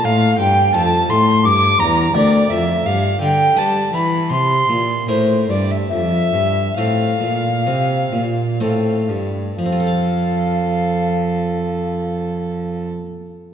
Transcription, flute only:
X:1
M:4/4
L:1/16
Q:1/4=71
K:F
V:1 name="Flute"
f2 g2 a2 c'2 d'2 b2 d2 e2 | f2 g2 a2 =b2 c'3 z c2 d e | e4 f8- f2 z2 | f16 |]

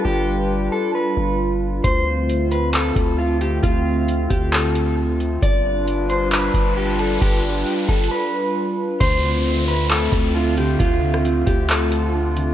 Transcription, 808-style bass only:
X:1
M:4/4
L:1/8
Q:1/4=134
K:Ddor
V:1 name="808-style bass" clef=bass
G,,,3 z2 G,,,3 | D,,4- D,, D,,3 | D,,3 D,,4- D,, | G,,,4- G,,, G,,,3 |
G,,,2 z G,,, z4 | D,,4- D,, D,,3 | D,,3 D,,4- D,, |]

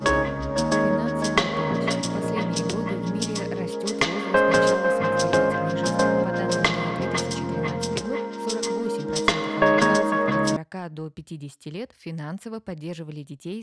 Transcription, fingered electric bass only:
X:1
M:4/4
L:1/16
Q:"Swing 16ths" 1/4=91
K:Bbm
V:1 name="Fingered electric bass" clef=bass
D,,3 E,,6- E,, B,,,2 B,,, B,,, B,,,2- | B,,,6 z4 z B,,, z2 A,,,2- | A,,,3 B,,,6- B,,, F,,,6 | z8 z3 E,, z2 D,,2 |]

